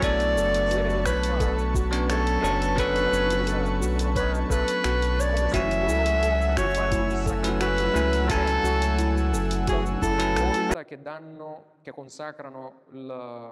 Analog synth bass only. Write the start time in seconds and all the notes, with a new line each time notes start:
0.02 B1
0.36 F#1
1.06 B1
2.43 F#1
3.12 F#1
3.81 B1
4.50 B1
4.85 B1
5.54 F#1
5.88 C#2
6.57 F#1
7.95 C#2
8.64 C#2
9.33 F#1
10.02 F#1
10.36 B1
10.70 E1